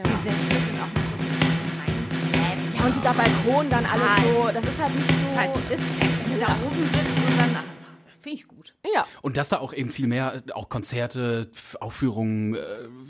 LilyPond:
\new DrumStaff \with { instrumentName = "Drums" } \drummode { \time 4/4 \tempo 4 = 131 <bd sn>8 sn16 sn16 <hhp bd sn>8 sn8 <bd sn>8 sn16 sn16 <hhp bd sn>8 sn8 | <bd sn>8 sn16 sn16 <hhp bd sn>8 sn8 <bd sn>8 sn16 sn16 <hhp bd sn>8 sn8 | <bd sn>8 sn16 sn16 <hhp bd sn>8 sn8 <bd sn>8 sn16 sn16 <hhp bd sn>8 sn8 | <bd sn>8 sn16 sn16 <hhp bd sn>8 sn8 <bd sn>8 sn16 sn16 <hhp bd sn>16 sn16 sn16 sn16 |
sn4 r4 r4 r4 | r4 r4 r4 r4 | }